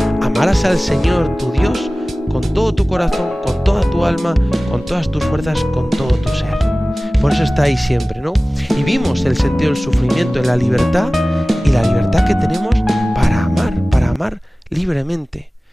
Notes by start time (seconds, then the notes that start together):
0.00 G#1 A3 C#4 E4 G#4, closed hi-hat
0.35 F#4 A4, muted fingered electric bass stroke, cross-stick, closed hi-hat
0.53 A1 G#4 B4, kick, cross-stick
0.70 A4 C#5, open hi-hat
0.88 F1 C#5 E5
1.03 E1 B3 D#4 E4 G#4, kick, closed hi-hat
1.39 closed hi-hat
1.57 F#1 B3 D#4 E4 F#4, kick
1.74 cross-stick, closed hi-hat
2.08 muted fingered electric bass stroke, closed hi-hat
2.27 G#1
2.43 G#1, closed hi-hat
2.78 F#1, kick, closed hi-hat
2.96 D#5 F#5
3.12 G#4 C#5 E5, cross-stick, closed hi-hat
3.31 C#5
3.47 F1, closed hi-hat
3.66 G#4 B4, kick
3.82 E1 F#3 G#3 C#4 B4, kick, closed hi-hat
4.18 closed hi-hat
4.36 B1, kick
4.52 C#5, snare, closed hi-hat
4.87 muted fingered electric bass stroke, closed hi-hat
5.06 G#1
5.21 E1 E3 B3 D#4 C#5, closed hi-hat
5.49 A#4
5.55 E1 B4, closed hi-hat
5.92 snare, closed hi-hat
6.10 G#1, kick, snare
6.26 G1 D#5, closed hi-hat
6.53 D#5
6.60 F#1 G#3 A3 E4 E5, kick, closed hi-hat
6.97 closed hi-hat
7.15 C#2, kick, snare
7.30 F#5, snare, closed hi-hat
7.65 B1, closed hi-hat
8.00 closed hi-hat
8.19 muted fingered electric bass stroke
8.35 C#2, kick, closed hi-hat
8.69 D#3 A3 C#4 A4, snare, closed hi-hat
8.90 snare
9.05 F2, closed hi-hat
9.39 E2 F#3 G#3 C#4 B4, kick, closed hi-hat
9.75 closed hi-hat
9.93 B2, kick, snare
10.09 C#5, snare, closed hi-hat
10.45 muted fingered electric bass stroke, closed hi-hat
10.63 G#2
10.78 E2 E3 B3 D#4 C#5, closed hi-hat
10.98 muted fingered electric bass stroke
11.13 E2 D#5, closed hi-hat
11.49 snare, closed hi-hat
11.67 G#2, kick, snare
11.83 G2 E5, closed hi-hat
12.18 F#2 G#3 A3 E4 F#5, kick, closed hi-hat
12.54 closed hi-hat
12.72 A2, kick
12.87 G#5, snare, closed hi-hat
13.21 E2 F#3 G#3 D#4, closed hi-hat
13.57 closed hi-hat
13.77 F#2
13.93 E2, kick, closed hi-hat
14.11 D#2